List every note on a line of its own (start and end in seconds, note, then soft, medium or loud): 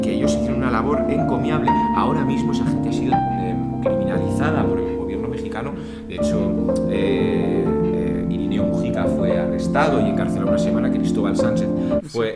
0.00 0.21 D2 soft
0.00 0.28 A2 soft
0.00 0.29 C4 soft
0.00 0.13 D4 soft
0.00 0.29 F4 soft
0.00 0.26 C5 medium
0.00 0.23 D5 medium
0.13 0.25 D4 soft
0.23 1.64 D2 medium
0.23 0.94 D5 medium
0.34 0.54 A#3 soft
0.48 0.67 F4 soft
0.59 0.97 C4 soft
0.83 1.02 A#3 soft
0.93 1.14 F4 soft
0.93 1.18 E5 medium
1.05 1.26 C4 soft
1.18 1.40 D3 soft
1.18 1.69 F5 medium
1.28 1.51 A#3 soft
1.42 1.64 F4 soft
1.55 1.76 C4 soft
1.67 3.08 D2 medium
1.67 3.11 A#5 loud
1.79 2.00 A#3 soft
1.93 2.12 F4 soft
2.03 2.42 C4 soft
2.27 2.47 A#3 soft
2.38 2.58 F4 soft
2.53 2.72 C4 soft
2.65 2.84 D3 soft
2.77 2.96 A#3 soft
2.87 3.07 F4 soft
2.98 3.11 C4 soft
3.12 4.60 C2 medium
3.12 3.86 G5 medium
3.27 3.45 A#3 soft
3.39 3.57 E4 soft
3.49 3.89 C4 soft
3.73 3.94 A#3 soft
3.86 4.07 E4 soft
3.86 4.12 C5 medium
4.00 4.20 C4 soft
4.14 4.34 G2 soft
4.14 4.62 A#4 medium
4.28 4.47 A#3 soft
4.39 4.59 E4 soft
4.51 4.60 C4 soft
4.58 6.11 D2 soft
4.58 6.12 A3 soft
4.58 6.13 C4 soft
4.58 6.13 F4 soft
4.63 5.15 A#4 medium
5.13 5.92 A4 soft
6.18 7.60 D2 soft
6.18 6.55 D5 medium
6.30 6.50 F3 soft
6.46 6.64 D4 soft
6.57 6.95 C4 soft
6.57 6.68 A#4 soft
6.69 6.92 C5 medium
6.83 7.01 F3 soft
6.94 7.13 D4 soft
6.94 7.05 A#4 medium
7.06 7.24 C4 soft
7.06 7.17 G4 medium
7.17 7.37 A2 soft
7.17 7.28 A4 medium
7.29 7.48 F3 soft
7.29 7.40 G4 soft
7.42 7.60 D4 soft
7.42 7.53 F4 medium
7.54 7.72 C4 soft
7.54 7.65 G4 soft
7.66 9.03 D2 medium
7.66 8.59 A4 medium
7.78 7.95 F3 soft
7.92 8.08 D4 soft
8.03 8.39 C4 soft
8.26 8.43 F3 soft
8.36 8.54 D4 soft
8.48 8.66 C4 soft
8.58 8.77 A2 soft
8.58 8.94 D5 medium
8.72 8.90 F3 soft
8.84 9.02 D4 soft
8.95 9.14 C4 soft
8.95 9.06 E5 medium
9.05 10.44 D2 medium
9.05 9.17 C5 medium
9.19 9.37 F3 soft
9.19 9.30 D5 medium
9.30 9.49 D4 soft
9.30 9.77 C5 medium
9.43 9.79 C4 soft
9.65 9.83 F3 soft
9.75 9.94 D4 soft
9.75 9.87 D5 medium
9.88 10.07 C4 soft
9.88 10.00 F5 medium
9.97 10.18 A2 soft
9.97 10.46 E5 medium
10.12 10.31 F3 soft
10.25 10.43 D4 soft
10.36 10.55 C4 soft
10.47 11.84 D2 medium
10.47 11.40 D5 medium
10.57 10.77 F3 soft
10.71 10.89 D4 soft
10.82 11.19 C4 soft
11.04 11.23 F3 soft
11.15 11.34 D4 soft
11.28 11.47 C4 soft
11.39 11.59 A2 soft
11.39 11.87 C5 medium
11.54 11.72 F3 soft
11.65 11.83 D4 soft
11.77 11.88 C4 soft
11.91 12.01 D2 medium
11.91 12.01 D5 medium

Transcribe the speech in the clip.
que ellos hicieron una labor encomiable. Ahora mismo esa gente ha sido eh, criminalizada por el gobierno mexicano. De hecho, eh, eh, Irineo Mujica fue arrestado y encarcelado una semana. Cristóbal Sánchez fue